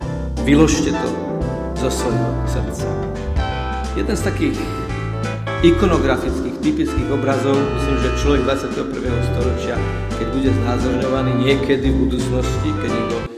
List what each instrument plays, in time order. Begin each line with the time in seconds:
0.01 upright bass C2, steel-string acoustic guitar C3 E3 A#3 D4, grand piano E3 A#3 C4 D4 A#4, kick, open hi-hat
0.36 steel-string acoustic guitar C3 E3 A#3 D4, grand piano E3 A#3 C4 D4 G4, closed hi-hat
0.58 open hi-hat
0.71 upright bass F2, grand piano E3 A3 B3 C4 G4, steel-string acoustic guitar F3 B3 E4 A4, kick, open hi-hat
0.93 trumpet section G4 B4 E5 A5
1.06 steel-string acoustic guitar F3 B3 E4 A4, trombone section G3 A3 C4 D4, closed hi-hat
1.28 grand piano E3 A3 B3 C4 G4, muted upright bass stroke
1.39 upright bass C2, steel-string acoustic guitar F3 B3 E4 A4, trombone section G3 A3 C4 E4, kick, open hi-hat
1.74 steel-string acoustic guitar F3 B3 E4 A4, trombone section G3 A3 C4 F4, closed hi-hat
1.96 trombone section E3 A3 C4 G4, grand piano F3 A3 B3 D4 F4, trumpet section F4 B4 D5 A5, open hi-hat
2.08 upright bass B1, steel-string acoustic guitar B2 F3 A3, trombone section A3 B3 D4 F4, kick, open hi-hat
2.12 steel-string acoustic guitar D4
2.30 trombone section A3 B3 D4 E4
2.45 steel-string acoustic guitar B2 F3 A3 D4, floor tom
2.56 floor tom
2.64 trombone section F3 A3 B3 D4, muted upright bass stroke, floor tom
2.77 upright bass G1, steel-string acoustic guitar G2 F3 B3, trombone section F3 B3 D4 G4, grand piano G3 A3 B3 D4 F4, high tom
2.82 steel-string acoustic guitar D4
2.91 floor tom
3.03 floor tom
3.14 steel-string acoustic guitar G2 F3 B3 D4, snare
3.25 upright bass D2
3.36 upright bass G2, grand piano G3 A3 C4 D4 E4, trumpet section C4 E4 A4 G5, kick, crash
3.49 upright bass C2, saxophone section A3 E4 G4 B4, kick
3.71 snare
3.84 saxophone section G3 C4 E4 A4, snare, closed hi-hat
4.05 grand piano G3 A3 C4 D4 E4
4.18 upright bass G1, saxophone section E3 A3 C4 G4, kick, open hi-hat
4.42 saxophone section E3 A3 C4 G4
4.53 saxophone section G3 C4 E4 A4, snare, closed hi-hat
4.64 upright bass A1
4.76 upright bass A#1, open hi-hat
4.88 upright bass A1, saxophone section E3 A3 C#4 G4, kick, open hi-hat
5.12 saxophone section G3 C#4 E4 A4
5.23 saxophone section G3 C#4 E4 B4, snare, closed hi-hat
5.46 saxophone section A3 E4 G4 C#5
5.57 upright bass E1, kick, open hi-hat
5.93 snare, closed hi-hat
6.15 grand piano F3 A3 C4 D4 E4, muted upright bass stroke, open hi-hat
6.27 upright bass D2, kick, open hi-hat
6.62 snare, closed hi-hat
6.85 saxophone section F3 C4 E4 A4, open hi-hat
6.97 upright bass A2, saxophone section B4, kick, open hi-hat
7.01 saxophone section A3 E4 F4
7.32 saxophone section A3 E4 F4 C5, snare, closed hi-hat
7.53 grand piano D#3 A3 B3 C#4 F#4, saxophone section B3 F#4 A4 D#5, snare, ride
7.66 upright bass B1
8.01 snare, closed hi-hat
8.23 grand piano D#3 A3 B3 C#4 F#4, kick, open hi-hat
8.36 upright bass F#1, kick, open hi-hat
8.71 snare, closed hi-hat
8.93 snare, open hi-hat
9.05 upright bass E1, steel-string acoustic guitar E3 B3 D4 G4, saxophone section G3 D4 E4 B4, kick, open hi-hat
9.27 grand piano E3 G3 B3 D4 G4
9.40 upright bass D#2, steel-string acoustic guitar E3 B3 D4 G4, saxophone section G3 D4 E4 A4, snare, closed hi-hat
9.51 snare
9.62 snare, open hi-hat
9.74 upright bass G1, steel-string acoustic guitar E3 B3 D4 G4, grand piano E3 G3 B3 D4 A4, saxophone section E3 B3 D4 G4, kick, open hi-hat
10.09 steel-string acoustic guitar E3 B3 D4 G4, saxophone section G3 D4 E4 A4, snare, closed hi-hat
10.32 open hi-hat
10.44 upright bass G1, steel-string acoustic guitar G2 F3 B3 D4, saxophone section F3 B3 D4 G4, kick, open hi-hat
10.79 upright bass D2, steel-string acoustic guitar G2 F3 B3 D4, saxophone section G3 D4 F4 B4, snare, closed hi-hat
11.01 saxophone section B3 F4 G4 D5, snare, ride
11.14 upright bass B1, steel-string acoustic guitar G2 F3 B3 D4
11.49 steel-string acoustic guitar G2 F3 B3 D4, snare, closed hi-hat
11.61 upright bass F2
11.72 upright bass G2, open hi-hat
11.84 upright bass C2, steel-string acoustic guitar C3 G3 A3 E4, grand piano E3 A3 C4 D4 G4, kick, open hi-hat
12.18 upright bass B1, steel-string acoustic guitar C3 G3 A3 E4, snare, closed hi-hat
12.41 saxophone section G3 C4 E4 A4, open hi-hat
12.53 upright bass G1, steel-string acoustic guitar C3 G3 A3 E4, kick, open hi-hat
12.77 saxophone section G3 C4 E4 B4
12.87 steel-string acoustic guitar C3 G3 A3 E4, grand piano E3 A3 C4 D4 G4, saxophone section B3 E4 G4 D5, snare, closed hi-hat
13.10 saxophone section A3 E4 G4 C5, snare, ride
13.22 upright bass C2, steel-string acoustic guitar C3 G3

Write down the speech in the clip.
Vyložte to zo svojho srdca. Jeden z takých ikonografických, typických obrazov, myslím, že človek 21. storočia, keď bude znázorňovaný niekedy v budúcnosti, keď niekto